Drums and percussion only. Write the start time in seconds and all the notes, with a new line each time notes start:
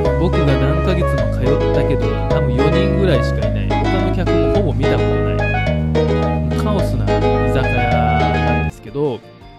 0.05 cowbell
0.90 cowbell
1.18 cowbell
1.47 cowbell
1.74 cowbell
2.31 cowbell
3.15 cowbell
3.42 cowbell
3.71 cowbell
3.99 cowbell
4.55 cowbell
5.39 cowbell
5.67 cowbell
5.95 cowbell
6.23 cowbell
6.79 cowbell
7.64 cowbell
7.91 cowbell
8.20 cowbell
8.47 cowbell